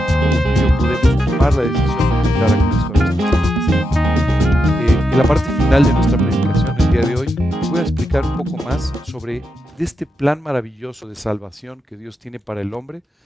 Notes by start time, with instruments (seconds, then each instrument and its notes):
Already playing: transistor combo organ G#3 C4 D#4 G4, alto saxophone C5
0.08 fingered electric bass D#2, muted clean electric guitar stroke, closed hi-hat, high conga, shekere
0.21 clean electric guitar D#3 G#3 C4 G#4, closed hi-hat, low conga
0.32 clean electric guitar C3, muted clean electric guitar stroke, snare, closed hi-hat, high conga, shekere
0.44 fingered electric bass C2, clean electric guitar G#3 C4 G#4, closed hi-hat, high conga
0.56 clean electric guitar D#3 F3 G#3 C4 G#4, closed hi-hat, high conga, shekere
0.69 transistor combo organ G#3 C4 D#4 G4, muted clean electric guitar stroke, kick
0.79 fingered electric bass D#2, clean electric guitar D#3, muted clean electric guitar stroke, open hi-hat, low conga, shekere
0.83 alto saxophone C5
0.92 muted fingered electric bass stroke, snare
1.03 fingered electric bass C2, clean electric guitar C3 D#3 A#3 C4 G4, alto saxophone A#4, kick, closed hi-hat, shekere
1.16 alto saxophone G#4, muted clean electric guitar stroke, snare, closed hi-hat
1.27 clean electric guitar D#3 F3 A#3, transistor combo organ A#3 C4 D#4 G4, muted clean electric guitar stroke, snare, closed hi-hat, shekere
1.32 alto saxophone G4
1.39 fingered electric bass C2, clean electric guitar D#3, alto saxophone G4, muted clean electric guitar stroke, kick, snare, high conga
1.51 kick, closed hi-hat, high conga, shekere
1.63 clean electric guitar D#3, muted clean electric guitar stroke, muted fingered electric bass stroke, closed hi-hat, high conga
1.75 fingered electric bass C2, clean electric guitar D#3 A#3 C4 G4, open hi-hat, low conga, shekere
1.86 transistor combo organ A#3 C4 D#4 G4, muted clean electric guitar stroke, closed hi-hat
1.98 fingered electric bass A#1, clean electric guitar D#3, baritone saxophone C4, muted clean electric guitar stroke, closed hi-hat, high conga, shekere
2.11 clean electric guitar D#3 F3 A#3 G4, baritone saxophone A#3, muted clean electric guitar stroke
2.24 clean electric guitar D#3, baritone saxophone A#3, muted clean electric guitar stroke, snare, closed hi-hat, high conga, shekere
2.35 fingered electric bass G2, clean electric guitar C3 A#3 C4 G4, closed hi-hat, high conga
2.47 clean electric guitar D#3 A#3 C4 G4, closed hi-hat, high conga, shekere
2.60 transistor combo organ A#3 C4 D#4 G4, muted clean electric guitar stroke, kick, closed hi-hat, high conga
2.71 fingered electric bass A#1, clean electric guitar D#3, muted clean electric guitar stroke, open hi-hat, low conga, shekere
2.84 closed hi-hat
2.94 fingered electric bass F2, clean electric guitar C3 D#3 G#3 C4 G#4, kick, closed hi-hat, shekere
3.00 alto saxophone F4
3.07 clean electric guitar D#3, muted clean electric guitar stroke, snare, closed hi-hat
3.18 clean electric guitar G#3 C4 G#4, transistor combo organ G#3 C4 D#4, muted clean electric guitar stroke, closed hi-hat, shekere
3.23 transistor combo organ G4, alto saxophone G#4
3.31 fingered electric bass F2, muted clean electric guitar stroke, kick, snare, closed hi-hat, high conga
3.44 clean electric guitar F3, kick, closed hi-hat, high conga, shekere
3.56 muted clean electric guitar stroke, muted fingered electric bass stroke, high conga
3.67 fingered electric bass F2, clean electric guitar D#3 G#3 C4 G#4, snare, open hi-hat, low conga, shekere
3.72 alto saxophone C5
3.80 transistor combo organ G#3 C4 D#4 G4, muted clean electric guitar stroke
3.91 fingered electric bass D#2, muted clean electric guitar stroke, closed hi-hat, high conga, shekere
3.96 alto saxophone D#4
4.04 clean electric guitar D#3 G#3 C4 G#4, closed hi-hat, low conga
4.16 clean electric guitar C3, muted clean electric guitar stroke, snare, closed hi-hat, high conga, shekere
4.27 fingered electric bass C2, clean electric guitar G#3 C4 G#4, snare, closed hi-hat, high conga
4.39 clean electric guitar D#3 F3 G#3 C4 G#4, closed hi-hat, high conga, shekere
4.44 alto saxophone F4
4.52 transistor combo organ G#3 C4 D#4 G#4, muted clean electric guitar stroke, kick, high conga
4.62 fingered electric bass D#2, clean electric guitar D#3, muted clean electric guitar stroke, open hi-hat, low conga, shekere
4.68 alto saxophone D#4
4.75 muted fingered electric bass stroke
4.88 fingered electric bass C2, clean electric guitar C3 D#3 A#3 C4 G4, kick, closed hi-hat, shekere
5.00 muted clean electric guitar stroke, closed hi-hat
5.12 clean electric guitar D#3 F3 A#3 G4, transistor combo organ A#3 C4 D#4 G4, closed hi-hat, shekere
5.23 fingered electric bass C2, clean electric guitar D#3, muted clean electric guitar stroke, kick, snare, high conga
5.35 kick, closed hi-hat, high conga, shekere
5.48 clean electric guitar G3, muted clean electric guitar stroke, muted fingered electric bass stroke, closed hi-hat, high conga
5.58 fingered electric bass C2, clean electric guitar D#3 A#3 C4 G4, transistor combo organ D#5, snare, open hi-hat, low conga, shekere
5.72 transistor combo organ A#3 C4 D#4 A#4, muted clean electric guitar stroke, kick, closed hi-hat
5.82 fingered electric bass A#1, clean electric guitar D#3, transistor combo organ F5, muted clean electric guitar stroke, snare, high conga, shekere
5.96 clean electric guitar D#3 F3 A#3 C4 G4
6.07 clean electric guitar D#3, muted clean electric guitar stroke, high tom, high conga, shekere
6.19 fingered electric bass G2, clean electric guitar C3 A#3 C4 G4, low conga
6.31 clean electric guitar A#3 C4 G4, transistor combo organ G5, muted clean electric guitar stroke, mid tom, shekere
6.43 clean electric guitar D#3, transistor combo organ A#3 C4 D#4 G4, mid tom, low conga
6.55 fingered electric bass A#1, clean electric guitar D#3, muted clean electric guitar stroke, floor tom, low conga, shekere
6.67 floor tom, low conga
6.79 fingered electric bass F2, clean electric guitar D#3 G#3 C4 G#4, transistor combo organ G#3 C4 D#4 G4, kick, closed hi-hat, low conga, shekere
6.92 muted clean electric guitar stroke, kick
7.02 clean electric guitar C3, muted clean electric guitar stroke, snare, closed hi-hat, high conga, shekere
7.16 snare, closed hi-hat, shekere
7.27 clean electric guitar D#3, muted clean electric guitar stroke, closed hi-hat, shekere
7.37 fingered electric bass F2, clean electric guitar F3 G#3 C4
7.51 clean electric guitar D#3 G#3 C4 G#4, transistor combo organ G#3 C4 D#4 G4, closed hi-hat, shekere
7.62 fingered electric bass F3, clean electric guitar F3, muted clean electric guitar stroke, high conga, shekere
7.74 clean electric guitar D#3 G#3 C4 G#4, closed hi-hat, high conga, shekere
7.86 fingered electric bass D#2, clean electric guitar D#3, muted clean electric guitar stroke
7.98 clean electric guitar F3, muted clean electric guitar stroke, snare, closed hi-hat, high conga, shekere
8.11 fingered electric bass C2, transistor combo organ G#3 C4 D#4 G4, kick, shekere
8.23 clean electric guitar D#3 G#3 C4 G#4, closed hi-hat, shekere
8.34 fingered electric bass F3, muted clean electric guitar stroke, high conga
8.46 clean electric guitar D#3, muted clean electric guitar stroke, closed hi-hat, low conga, shekere
8.57 clean electric guitar G#3 C4 G#4, muted fingered electric bass stroke, snare, shekere
8.69 fingered electric bass C2, clean electric guitar D#3 F3 A#3 C4 G4, transistor combo organ A#3 C4 D#4 G4, kick, closed hi-hat, low conga, shekere
8.81 clean electric guitar D#3, muted clean electric guitar stroke, kick, snare
8.93 muted clean electric guitar stroke, snare, closed hi-hat, high conga, shekere
9.07 clean electric guitar C3, shekere
9.17 muted clean electric guitar stroke, closed hi-hat, shekere
9.29 fingered electric bass C2, clean electric guitar D#3 A#3 C4 G4
9.41 clean electric guitar D#3 A#3 C4 G4, transistor combo organ A#3 C4 D#4 A#4, snare, closed hi-hat, shekere
9.54 fingered electric bass C3, muted clean electric guitar stroke, high conga, shekere
9.64 clean electric guitar D#3 A#3 C4 G4, muted clean electric guitar stroke, closed hi-hat, shekere
9.77 fingered electric bass A#1, muted clean electric guitar stroke, snare
9.90 clean electric guitar F3, muted clean electric guitar stroke, closed hi-hat, high conga, shekere
10.03 fingered electric bass G2, clean electric guitar D#3, transistor combo organ A#3 C4 D#4 G4, kick, shekere
10.13 clean electric guitar D#3 A#3 C4 G4, closed hi-hat, shekere
10.26 fingered electric bass C3, clean electric guitar F3, muted clean electric guitar stroke, high conga
10.38 muted clean electric guitar stroke, snare, closed hi-hat, low conga, shekere
10.49 clean electric guitar D#3 A#3 C4 G4, snare, closed hi-hat, shekere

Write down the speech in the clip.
cómo tú y yo podemos tomar la decisión de invitar a Cristo a nuestras vidas. Eh, en la parte final de nuestra predicación el día de hoy voy a explicar un poco más sobre este plan maravilloso de salvación que Dios tiene para el hombre